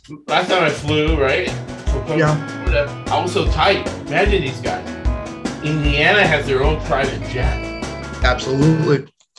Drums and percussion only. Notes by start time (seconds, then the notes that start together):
0.28 snare
0.48 snare
0.68 snare
0.88 mid tom
1.07 kick, snare
1.28 snare
1.47 snare, hi-hat pedal
1.67 snare
1.77 snare
1.87 kick, snare
2.07 snare
2.27 snare, hi-hat pedal
2.47 snare
2.67 kick, snare
2.87 snare
3.06 snare, hi-hat pedal
3.27 snare
3.46 kick, snare
3.67 snare
3.86 snare, hi-hat pedal
4.06 snare
4.16 snare
4.26 kick, snare
4.46 snare
4.65 snare, hi-hat pedal
4.86 snare
5.05 kick, snare
5.25 snare
5.45 snare, hi-hat pedal
5.65 snare
5.84 kick, snare
6.04 snare
6.24 snare, hi-hat pedal
6.44 snare
6.64 kick, snare
6.84 snare
7.03 snare, hi-hat pedal
7.23 snare
7.43 kick, snare
7.63 snare
7.82 snare, hi-hat pedal
8.02 snare
8.12 snare
8.22 kick, snare
8.42 snare
8.61 snare, hi-hat pedal
8.82 snare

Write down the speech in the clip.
last time I flew, right? From coming Yeah. from Florida, I was so tight. Imagine these guys. Indiana has their own private jet. Absolutely.